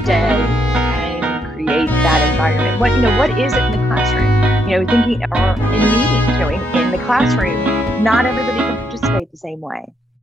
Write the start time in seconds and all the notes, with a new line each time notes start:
0.04 G#1 A#3 B3 F#4
0.29 B3 D#4 G#4 A#4
0.49 B1
0.75 B3 D#4 A#4
0.95 D#2
1.22 B3 D#4 A#4
1.41 C#2
1.67 B3 D#4 A#4
1.87 B1 F#3 B3 D#4
2.13 D#4 F#4 B4
2.34 G#1
2.59 D#4 F#4 B4
2.81 F#1 D#4 F#4 A#4
3.05 D#4 F#4 G#4 B4
3.26 A#1 B3 D#4 F#4
3.52 B1 D#4 F#4 B4
3.73 B1 B3 D#4 F#4
3.97 D#4 F#4 B4
4.19 G#1
4.43 D#4 F#4 B4
4.65 F#1
4.88 D#4 F#4 B4
5.11 A#1
5.35 F#1 D#4 F#4 B4
5.56 G#1 B3 D#4 G#4
5.81 B3 D#4 G#4
6.03 B1
6.28 B3 D#4 G#4
6.48 D#2 G#3 B3 D#4
6.74 B3 D#4 G#4
6.95 C#2 C#4
7.20 B1 B3 D#4 G#4
7.41 C#2 G#3 C#4 E4
7.66 C#4 E4 G#4
7.87 E2
8.12 C#4 E4 G#4
8.32 D#2
8.59 C#4 E4 G#4
8.78 C#2
9.03 A#1 C#4 E4 G#4